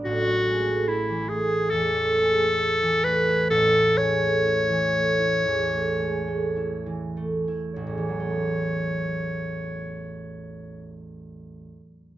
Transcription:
0.04 harp A1, clarinet F#4
0.26 harp A3
0.47 harp G#3
0.68 harp A3
0.88 harp E4, clarinet E4
1.09 harp E3
1.29 harp A3, clarinet G#4
1.51 harp E4
1.70 harp E2, clarinet A4
1.93 harp A3
2.15 harp G#3
2.36 harp A3
2.59 harp E4
2.82 harp E3
3.04 harp A3, clarinet B4
3.28 harp E4
3.50 harp A1, clarinet A4
3.75 harp A3
3.97 harp G#3, clarinet C#5
4.22 harp A3
4.46 harp E4
4.69 harp E3
4.94 harp A3
5.20 harp E4
5.46 harp E2
5.72 harp A3
5.99 harp G#3
6.27 harp A3
6.56 harp E4
6.86 harp E3
7.17 harp A3
7.48 harp E4
7.74 harp A1, clarinet C#5
7.87 harp E2
7.98 harp E3
8.09 harp F#3
8.20 harp A3
8.30 harp B3

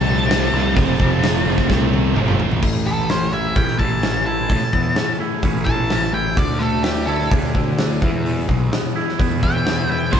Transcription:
Already playing: picked electric bass C2, overdriven electric guitar F2 C3 F3, distorted electric guitar F2 C3, lead electric guitar A5
0.07 distorted electric guitar F3 A3 C4
0.28 overdriven electric guitar F2 C3 F3, distorted electric guitar C3 F3 A3 C4, snare, open hi-hat
0.52 picked electric bass C2, overdriven electric guitar F2 C3 F3, distorted electric guitar F3 A3 C4
0.75 picked electric bass F1, distorted electric guitar F2 C3 F3 A3 C4, kick, open hi-hat
0.99 picked electric bass F1, distorted electric guitar F3 A3 C4, kick
1.22 distorted electric guitar F2 C3 F3 A3 C4, snare, open hi-hat
1.44 picked electric bass F1, distorted electric guitar A3 C4
1.49 distorted electric guitar F3
1.58 picked electric bass F1, kick, snare
1.67 picked electric bass C2, distorted electric guitar F2 C3 F3 A3 C4, kick, snare
1.93 distorted electric guitar F3 A3 C4, high tom
2.15 picked electric bass G1, overdriven electric guitar F2 C3 F3, distorted electric guitar C3 F3 A3 C4, mid tom
2.28 mid tom
2.39 picked electric bass A1, distorted electric guitar F3 A3 C4, floor tom
2.51 floor tom
2.62 picked electric bass A1, distorted electric guitar A2 E3 A3, clean electric guitar A2, kick, crash
2.86 distorted electric guitar A2 E3, clean electric guitar B3, lead electric guitar A4
3.09 distorted electric guitar A2 E3, clean electric guitar C#4, lead electric guitar C5, snare, open hi-hat
3.32 distorted electric guitar A2 E3 A3, clean electric guitar E4, lead electric guitar E5
3.55 picked electric bass A1, distorted electric guitar A2 E3, clean electric guitar C#4, lead electric guitar G5, kick, open hi-hat
3.68 snare
3.78 picked electric bass A1, distorted electric guitar A2 E3 A3, clean electric guitar E3, lead electric guitar A5, kick
4.03 distorted electric guitar A2 E3, clean electric guitar C#4, snare, open hi-hat
4.25 distorted electric guitar A2 E3, clean electric guitar E4, lead electric guitar A5
4.49 picked electric bass A1, distorted electric guitar A2 E3 A3, clean electric guitar A2, kick, open hi-hat
4.73 picked electric bass E2, distorted electric guitar A2 E3, clean electric guitar B3, kick
4.96 distorted electric guitar A2 E3, clean electric guitar C#4, snare, open hi-hat
5.19 distorted electric guitar A2 E3 A3, clean electric guitar E4
5.43 picked electric bass A1, distorted electric guitar A2 E3, clean electric guitar C#4, kick, open hi-hat
5.65 picked electric bass A1, distorted electric guitar A2 E3 A3, clean electric guitar E3, lead electric guitar A5, kick
5.90 distorted electric guitar A2 E3, clean electric guitar C#4, snare, open hi-hat
6.13 distorted electric guitar A2 E3, clean electric guitar E4, lead electric guitar G5
6.36 picked electric bass D2, distorted electric guitar D3 A3 D4, clean electric guitar D3, lead electric guitar D5, kick, open hi-hat
6.59 distorted electric guitar D3 A3, clean electric guitar A3, lead electric guitar A4
6.83 distorted electric guitar D3 A3, clean electric guitar D4, lead electric guitar G4, snare, open hi-hat
7.06 distorted electric guitar D3 A3 D4, clean electric guitar E4, lead electric guitar A4
7.19 snare
7.30 picked electric bass D2, distorted electric guitar D3 A3, clean electric guitar D4, kick, open hi-hat
7.44 snare
7.54 picked electric bass D2, distorted electric guitar D3 A3 D4, clean electric guitar D3, kick
7.78 distorted electric guitar D3 A3, clean electric guitar D4, snare, open hi-hat
8.02 clean electric guitar E2, distorted electric guitar E2 B2 E3, picked electric bass E2, kick
8.25 distorted electric guitar E2 B2 E3, clean electric guitar E2, open hi-hat
8.48 picked electric bass B1, distorted electric guitar E2 B2, clean electric guitar G#3, kick
8.72 distorted electric guitar E2 B2, clean electric guitar B3, snare, open hi-hat
8.96 distorted electric guitar E2 B2 E3, clean electric guitar E4
9.09 snare
9.19 distorted electric guitar E2 B2, picked electric bass E2, clean electric guitar B3, kick, open hi-hat
9.41 distorted electric guitar E2 B2 E3, picked electric bass E2, clean electric guitar E3, lead electric guitar G5, kick
9.65 distorted electric guitar E2 B2, clean electric guitar B3, snare, open hi-hat
9.89 distorted electric guitar E2 B2, clean electric guitar E4, lead electric guitar G5
10.12 picked electric bass A1, distorted electric guitar A2 E3 A3, clean electric guitar A2, lead electric guitar C5, kick, open hi-hat

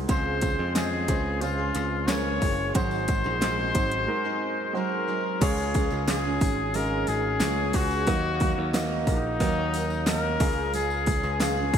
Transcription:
Already playing: grand piano G#3 D#4 F#4 C5
0.08 picked electric bass C#2, steel-string acoustic guitar C#3 G#3 C4 F4 G#4, grand piano C#3 G#3 C4 F4 C5, trumpet C5, kick, closed hi-hat, tambourine
0.41 kick, closed hi-hat, tambourine
0.58 picked electric bass F2, steel-string acoustic guitar C4 F4 G#4
0.75 grand piano G#3 C#4 F4 D#5, trumpet G#4, snare, clap, closed hi-hat, tambourine
1.08 picked electric bass C#2, steel-string acoustic guitar G#3 C4 F4 G#4, grand piano G#3 C#4 F4 C5, kick, closed hi-hat, tambourine
1.41 grand piano C#3 G#3 F4 C5, trumpet F4, closed hi-hat, tambourine
1.58 steel-string acoustic guitar C4 F4 G#4
1.75 picked electric bass C#2, closed hi-hat, tambourine
2.07 grand piano C#3 G#3 F4 A#4, steel-string acoustic guitar G#3 C4 F4 G#4, trumpet C#5, snare, clap, closed hi-hat, tambourine
2.41 picked electric bass F#1, steel-string acoustic guitar G#3 C4 F4 G#4, kick, open hi-hat, tambourine
2.74 picked electric bass G#1, steel-string acoustic guitar G#2 D#3 F#3 C4 D#4 G#4, grand piano G#2 G#3 D#4 F#4 C5, trumpet C5, kick, closed hi-hat, tambourine
2.91 tambourine
3.08 kick, closed hi-hat, tambourine
3.24 picked electric bass A#1, steel-string acoustic guitar F#3 C4 D#4 G#4, tambourine
3.42 grand piano G#3 D#4 F#4 C5, snare, clap, closed hi-hat, tambourine
3.74 picked electric bass G#1, steel-string acoustic guitar F#3 C4 D#4 G#4, grand piano G#3 D#4 F#4 C5, kick, closed hi-hat, tambourine
3.92 closed hi-hat
4.07 grand piano G#3 D#4 F#4 A#4
4.25 steel-string acoustic guitar F#3 C4 D#4 G#4
4.73 steel-string acoustic guitar F#3 C4 D#4 G#4, grand piano G#3 D#4 F#4 C5, trumpet A#4
5.08 steel-string acoustic guitar F#3 C4 D#4 G#4
5.40 picked electric bass C#2, grand piano C#3 G#3 C#4 F4 C#5, steel-string acoustic guitar G#3 C#4 F4 G#4, trumpet G#4, kick, open hi-hat, crash, tambourine
5.57 tambourine
5.74 steel-string acoustic guitar G#3 C#4 F4 G#4, kick, open hi-hat, tambourine
5.90 picked electric bass C#2, tambourine
6.08 grand piano G#3 C#4 F4 G#4, trumpet G#4, snare, clap, open hi-hat, tambourine
6.24 steel-string acoustic guitar C#4 F4 G#4
6.41 picked electric bass G#1, kick, open hi-hat, tambourine
6.74 steel-string acoustic guitar C#3 G#3 C#4 F4 G#4, grand piano G#3 C#4 F4 D#5, trumpet A#4, open hi-hat, tambourine
7.07 picked electric bass G#1, steel-string acoustic guitar G#3 C#4 F4 G#4, trumpet G#4, open hi-hat, tambourine
7.40 picked electric bass C#2, grand piano G#3 C#4 F4 C#5, snare, clap, open hi-hat, tambourine
7.73 picked electric bass C#2, steel-string acoustic guitar G#3 C#4 F4 G#4, trumpet F#4, kick, open hi-hat, tambourine
7.91 tambourine
8.07 picked electric bass D#2, grand piano D#3 A#3 D#4 F#4 D#5, steel-string acoustic guitar F#3 D#4 F#4 A#4, kick, open hi-hat, tambourine
8.40 steel-string acoustic guitar F#3 D#4 F#4 A#4, kick, open hi-hat, tambourine
8.58 picked electric bass D#2
8.74 grand piano A#3 D#4 F#4 D#5, snare, clap, open hi-hat, tambourine
8.90 steel-string acoustic guitar D#4 F#4 A#4
9.07 picked electric bass A#1, trumpet D#4, kick, open hi-hat, tambourine
9.40 picked electric bass D#2, steel-string acoustic guitar D#3 F#3 D#4 F#4 A#4, grand piano A#3 D#4 F#4 D#5, kick, open hi-hat, tambourine
9.73 steel-string acoustic guitar F#3 D#4 F#4 A#4, open hi-hat, tambourine
9.90 tambourine
10.06 grand piano A#3 D#4 F#4 D#5, trumpet A#4, snare, clap, open hi-hat, tambourine
10.39 picked electric bass C#2, grand piano C#3 C#4 F4 G#4 F5, steel-string acoustic guitar G#3 C#4 F4 G#4, kick, open hi-hat, tambourine
10.73 steel-string acoustic guitar G#3 C#4 F4 G#4, trumpet G#4, open hi-hat, tambourine
10.90 tambourine
11.06 steel-string acoustic guitar G#3 C#4 F4 G#4, kick, open hi-hat, tambourine
11.23 picked electric bass C#2, tambourine
11.40 grand piano C#4 F4 G#4 F5, trumpet G#4, snare, clap, open hi-hat, tambourine
11.57 steel-string acoustic guitar C#4 F4 G#4
11.74 picked electric bass G#1, kick, open hi-hat, tambourine

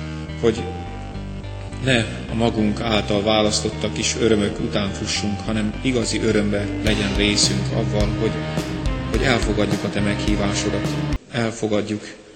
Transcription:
Already playing: clean electric guitar G4
0.00 fingered electric bass D#2, clean electric guitar D#3
0.28 fingered electric bass D#2, clean electric guitar G3
0.56 fingered electric bass F2, clean electric guitar G4
0.85 fingered electric bass G1, clean electric guitar G2
1.14 fingered electric bass G1, clean electric guitar G3
1.43 fingered electric bass G1, clean electric guitar D4
1.72 fingered electric bass G1, clean electric guitar G3
2.00 fingered electric bass B1, clean electric guitar A#3
2.28 fingered electric bass C2, clean electric guitar C3
2.57 fingered electric bass C2, clean electric guitar G3
2.86 fingered electric bass C2, clean electric guitar G4
3.14 fingered electric bass D#2, clean electric guitar D#3
3.43 fingered electric bass D#2, clean electric guitar D#3
3.72 fingered electric bass D#2, clean electric guitar D#4
4.01 fingered electric bass D#2, clean electric guitar D#3
4.30 clean electric guitar A#3
4.59 fingered electric bass D#2, clean electric guitar D#3
4.87 fingered electric bass D#2, clean electric guitar G3
5.16 fingered electric bass F#2, clean electric guitar G4
5.44 fingered electric bass G1, clean electric guitar G2
5.73 fingered electric bass G1, clean electric guitar G3
6.01 fingered electric bass G1, clean electric guitar D4
6.30 fingered electric bass G1, clean electric guitar G3
6.58 fingered electric bass G1, clean electric guitar A#3, cello D4
6.86 fingered electric bass C2, distorted electric guitar C3 C4, cello G4, kick, crash
7.15 cello D#4, kick
7.43 fingered electric bass C2, distorted electric guitar C3, snare, crash
7.72 fingered electric bass C2, distorted electric guitar C3, cello D#4
8.00 fingered electric bass C2, distorted electric guitar C3, kick, crash
8.29 fingered electric bass D#2, distorted electric guitar D#3 D#4
8.57 fingered electric bass C2, distorted electric guitar C3, snare, crash
8.85 fingered electric bass C2, distorted electric guitar C3 C4, cello C4, kick
9.14 fingered electric bass G#2, distorted electric guitar G#3 G#4, cello G4, kick, crash
9.42 fingered electric bass C2, distorted electric guitar C3, cello D#4, kick
9.71 muted distorted electric guitar stroke, muted fingered electric bass stroke, snare, crash
9.99 fingered electric bass C2, distorted electric guitar C3 C4, cello D#4
10.28 kick, crash
10.84 fingered electric bass D2, distorted electric guitar D3 D4, snare, crash
11.13 fingered electric bass C2, distorted electric guitar C3, kick

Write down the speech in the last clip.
hogy ne a magunk által választottak kis örömök után fussunk, hanem igazi örömbe legyen részünk avval, hogy, hogy elfogadjuk a Te meghívásodat, elfogadjuk